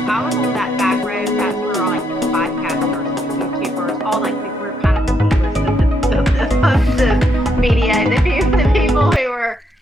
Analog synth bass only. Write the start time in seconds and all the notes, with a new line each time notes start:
0.08 F#1
0.31 F#1
0.44 F#1
0.55 B1
0.79 B1
0.91 B1
1.03 G#1
1.15 G#1
1.27 G#1
1.39 G#2
1.50 G#1
1.74 G#1
1.87 G#1
1.98 G#1
2.22 G#1
2.34 G#1
2.46 G#1
2.70 G#1
2.82 G#2
2.93 G#2
3.05 G#1
3.17 G#1
3.29 G#1
3.41 G#2
3.65 D#1
3.77 D#1
3.89 G#2
4.12 G#2
4.24 G#2
4.84 G#1
4.96 G#1
5.08 G#1
5.20 G#2
5.31 G#1
5.55 G#1
5.67 G#1
5.79 G#1
6.03 G#1
6.15 G#1
6.27 G#1
6.50 G#1
6.62 G#2
6.74 G#2
6.86 G#1
6.98 G#1
7.10 G#1
7.22 G#2
7.46 D#1
7.58 D#1
7.70 G#2
7.93 G#2
8.05 G#2
8.17 G#1
8.41 G#1
8.53 G#1
8.65 G#1
8.77 G#1
8.89 G#1
9.01 G#2
9.12 G#1